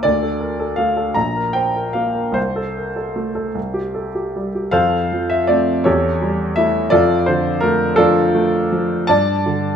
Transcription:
0.03 D2 D5
0.23 A4
0.40 A#4
0.60 A4
0.76 A3 F5
0.97 A4
1.14 A#1 A#5
1.36 A#4
1.53 C5 G5
1.76 A#4
1.93 A#3 F5
2.15 A#4
2.32 C2 C5
2.56 A4
2.77 A#4
2.96 A4
3.16 A3
3.35 A4
3.55 C2
3.74 G4
3.95 A4
4.15 G4
4.36 G3
4.55 G4
4.71 F2 A4 C5 F5
5.12 F3
5.30 E5
5.47 A3 C4 D5
5.84 E2 G4 A4 C#5
6.22 G3
6.56 A3 E4 E5
6.90 F2 F4 A4 D5
7.26 D3 C5
7.61 A3 A#4
7.96 F3 D4 F4 A4
8.35 A3
8.72 F3
9.07 G2 D5 A5
9.46 D3

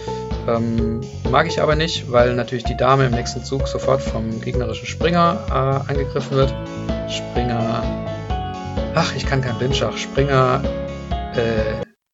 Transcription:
0.07 B1 A4, open hi-hat
0.31 A1, kick, snare, closed hi-hat
0.54 G#1, open hi-hat
0.78 F#1 G#4, kick, closed hi-hat
1.02 open hi-hat
1.13 F#1
1.25 A4, kick, snare, closed hi-hat
1.49 A4, open hi-hat
1.72 kick, closed hi-hat
1.95 G#1, open hi-hat
2.19 C#5, kick, snare, closed hi-hat
2.43 open hi-hat
2.65 C#2 F5, kick, closed hi-hat
2.89 open hi-hat
3.01 C#2
3.13 F5, kick, snare, closed hi-hat
3.36 open hi-hat
3.59 C#5, kick, closed hi-hat
3.83 D2 C#5, open hi-hat
4.06 C#2, kick, snare, closed hi-hat
4.30 B1, open hi-hat
4.54 F#1 B4, kick, closed hi-hat
4.77 open hi-hat
4.89 F#1
5.01 C#5, kick, snare, closed hi-hat
5.24 C#5, open hi-hat
5.48 kick, closed hi-hat
5.71 G#1, open hi-hat
5.95 B4, kick, snare
6.18 snare
6.30 snare
6.41 A1 A2 E3 A3 C#4 E4 A4 C#5, kick, closed hi-hat
6.54 A3 C#4 E4 A4
6.66 C#4, open hi-hat
6.77 A1
6.89 A3 E5, kick, snare, closed hi-hat
7.12 A3 C#4 E4 A4, open hi-hat
7.35 A3 F#5, kick, closed hi-hat
7.59 B1 A3 C#4 E4 A4 E5, open hi-hat
7.83 A1 A3 C#4 E4 A4, kick, snare, closed hi-hat
8.06 G#1 A3 C#4 E4 A4 E5, open hi-hat
8.30 F#1 F#3 A3 C#4 G#4 F#5, kick, closed hi-hat
8.42 A3 C#4 G#4
8.54 C#4, open hi-hat
8.65 F#1
8.77 A3 C#5, kick, snare, closed hi-hat
9.00 F#3 A3 C#4 G#4, open hi-hat
9.24 A3, kick, closed hi-hat
9.47 G#1 F#3 A3 C#4 F#4 G#4, open hi-hat
9.59 G#4
9.71 F#3 A3 C#4 G#4, kick, snare, closed hi-hat
9.94 F#3 A3 C#4 G#4, open hi-hat
10.17 C#2 C#3 F3 G#3 C#4 G#4 C#5, kick, closed hi-hat
10.29 G#3 C#4 G#4
10.41 C#4, open hi-hat
10.53 C#2
10.64 G#3 C#5, kick, snare, closed hi-hat
10.86 F3 G#3 C#4 G#4, open hi-hat
11.11 G#3 F5, kick, closed hi-hat
11.34 D2 F3 G#3 C#4 G#4, open hi-hat
11.57 C#2 F3 G#3 C#4 G#4 C#5, kick, snare, closed hi-hat
11.80 B4

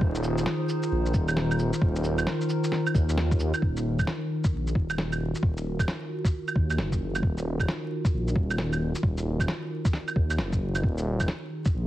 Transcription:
Already playing: D#3 D#4 F4 G#4 C5
0.01 D#1, kick
0.15 shaker
0.23 cabasa
0.38 shaker
0.46 snare
0.65 A#4, cabasa
0.83 shaker
0.92 A#1
1.06 shaker
1.14 D#1, kick, cabasa
1.28 claves, shaker
1.37 snare
1.51 claves, shaker
1.59 cabasa
1.73 shaker
1.82 D#1, kick
1.96 shaker
2.04 cabasa
2.18 claves, shaker
2.27 snare
2.41 shaker
2.49 cabasa
2.64 shaker
2.72 snare
2.86 claves, shaker
2.94 D#2, kick, cabasa
3.09 shaker
3.17 snare
3.31 kick, shaker
3.40 cabasa
3.54 claves, shaker
3.62 D#1, kick
3.77 shaker
3.99 kick, claves, shaker
4.07 snare
4.44 F#4, kick, shaker
4.52 A#1
4.67 shaker
4.75 D#1, kick
4.90 claves, shaker
4.98 snare
5.12 claves, shaker
5.35 shaker
5.43 D#1, kick
5.57 shaker
5.79 kick, claves, shaker
5.88 snare
6.25 kick, shaker
6.48 claves, shaker
6.55 D#2, kick
6.70 claves, shaker
6.78 F#1, snare
6.92 kick, shaker
7.15 claves, shaker
7.23 D#1, kick
7.38 shaker
7.60 kick, claves, shaker
7.68 snare
8.05 kick, shaker
8.14 A#1
8.28 shaker
8.36 D#1, kick
8.50 claves, shaker
8.58 snare
8.73 claves, shaker
8.95 shaker
9.03 D#1, kick
9.18 shaker
9.40 kick, claves, shaker
9.48 snare
9.85 kick, shaker
9.93 snare
10.08 claves, shaker
10.16 D#2, kick
10.30 claves, shaker
10.38 F#1, snare
10.53 kick, shaker
10.75 claves, shaker
10.83 D#1 D#3, kick
10.98 shaker
11.05 D#4
11.20 kick, claves, shaker
11.26 F4 G#4, snare
11.65 kick, shaker
11.74 A#1

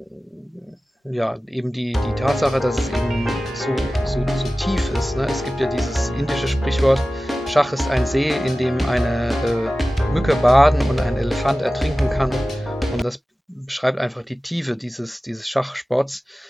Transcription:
1.94 G#1 G#2 A#3 G4 G#4 A#4 C5, kick, closed hi-hat
2.27 G4 G#4 A#4 D#5, snare, closed hi-hat
2.45 G1, closed hi-hat
2.60 G4 G#4 A#4 C5
2.78 kick, snare, closed hi-hat
2.92 G#1 D#4 G4 G#4 A#4 C5 D#5, kick, closed hi-hat
3.10 A#4
3.25 D#4 G4 G#4 A#4 C5, snare, closed hi-hat
3.35 C4 G#4
3.45 A#1 G#3 F4, closed hi-hat
3.60 G3 D#4 G4 G#4 A#4 C5
3.78 E1, kick, snare, closed hi-hat
3.93 F1 G3 F4 G4 G#4 D#5, kick, closed hi-hat
4.03 G#3
4.27 F4 G4 G#4 D#5, snare, closed hi-hat
4.45 G1, closed hi-hat
4.61 F4 G4 G#4 C5
4.78 kick, snare, closed hi-hat
4.94 G#1 F4 G4 G#4 A#4, kick, closed hi-hat
5.28 F4 G4 G#4 A#4, snare, closed hi-hat
5.45 F1 G#5, closed hi-hat
5.61 F4 G4 G#4 D#5
5.78 A1 F5, kick, snare, closed hi-hat
5.95 A#1 A#2 A#3 F4 G#4 A#4 C5 C#5, kick, closed hi-hat
6.01 C#5
6.28 F4 G#4 A#4 C#5, snare, closed hi-hat
6.46 C#2, closed hi-hat
6.62 F4 G#4 A#4 C5
6.79 kick, snare, closed hi-hat
6.95 D#2 F4 G#4 A#4 C#5, kick, closed hi-hat
7.28 F4 G#4 A#4 C#5, snare, closed hi-hat
7.45 F2 D#5 G#5, closed hi-hat
7.78 D2 F5 A#5, kick, snare, closed hi-hat
7.95 D#2 D#3 C#4 F4 G4 C#5 D#5, kick, closed hi-hat
8.30 F4 G4 C#5 D#5, snare, closed hi-hat
8.47 F2, closed hi-hat
8.63 F4 G4 C#5 F5
8.80 kick, snare, closed hi-hat
8.97 C#2 F4 G4 C#5 D#5, kick, closed hi-hat
9.30 F4 G4 C#5 D#5 F5 C6, snare, closed hi-hat
9.47 A#1 C#5 A#5, closed hi-hat
9.66 F4 G4 C#5 D#5
9.80 G1 A#4 G5, kick, snare, closed hi-hat
9.97 G#1 G#2 G4 G#4 A#4 C5, kick, closed hi-hat
10.30 A#1 G4 G#4 A#4 D#5, snare, closed hi-hat
10.48 C2, closed hi-hat
10.65 G4 G#4 A#4 D#5
10.80 A#4, kick, snare, closed hi-hat
10.98 G#1 G4 G#4 A#4 C5 D#5, kick, closed hi-hat
11.31 G4 G#4 A#4 D#5, snare, closed hi-hat
11.47 C2 D5 D#5, closed hi-hat
11.64 G4 G#4 A#4 D#5 F5
11.81 E1, kick, snare, closed hi-hat
11.98 F1 D#4 F4 G4 G#4 D#5, kick, closed hi-hat
12.30 G1 D#4 F4 G4 G#4 C5, snare, closed hi-hat
12.49 G#1, closed hi-hat
12.66 D#4 F4 G4 A#4
12.82 A#4, kick, snare, closed hi-hat
12.95 D#4 F4 G4 A#4

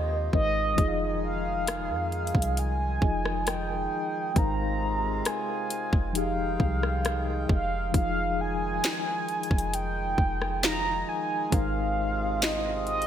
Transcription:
Already playing: D#2 C3 G#3 D#4 F4 G4 A#4 C5 D#5
0.33 G#1 G#3 D#4 A#4 C5 D#5, kick
0.76 F1 D#3 F3 G#3 D#4 F4 G#4, kick, closed hi-hat
0.80 G#4 D#5
0.88 F5
1.24 F5
1.67 cross-stick, closed hi-hat
1.90 F2
2.12 closed hi-hat
2.27 closed hi-hat
2.35 C2, kick
2.42 closed hi-hat
2.57 G#5, closed hi-hat
3.01 F1 F3 D#4 F4 G#4 D#5, kick
3.26 cross-stick
3.47 G5, cross-stick, closed hi-hat
4.34 G#1 C3 G#3 D#4 A#4 A#5, kick, closed hi-hat
4.38 C5 F5
5.25 G#5, cross-stick, closed hi-hat
5.70 closed hi-hat
5.93 F1, kick
6.13 D#3 F3 G#3 D#4 G4 G5, closed hi-hat
6.17 G#4 F5
6.60 C2, kick
6.83 cross-stick
7.05 cross-stick, closed hi-hat
7.49 F1 F5, kick
7.92 F1 D#3 F3 G#3 D#4 F4 G#4 F5, kick, closed hi-hat
7.96 G#4 F5
8.41 G#5
8.84 snare, closed hi-hat
9.29 closed hi-hat
9.43 closed hi-hat
9.51 F1, kick
9.58 closed hi-hat
9.74 G5, closed hi-hat
10.18 F1, kick
10.42 cross-stick
10.62 F3 D#4 F4 G#4 F5 A#5, snare, closed hi-hat
11.09 G#5
11.50 G#1 C3 G#3 D#4 F4 A#4 F5, kick, closed hi-hat
11.54 C5 F5
12.42 D#5, snare, closed hi-hat
12.87 D#5, closed hi-hat
13.02 closed hi-hat

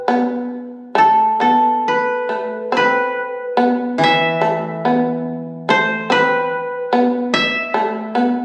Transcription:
Already playing: B4
0.08 B3
0.95 A3 A4
1.40 B3 A4
1.88 B4
2.29 A3
2.72 C4
2.77 B4
3.57 B3
3.98 E3
4.04 E5
4.41 A3
4.85 B3
5.69 A3 C5
6.10 C4 B4
6.93 B3
7.34 E5
7.74 A3
8.15 B3

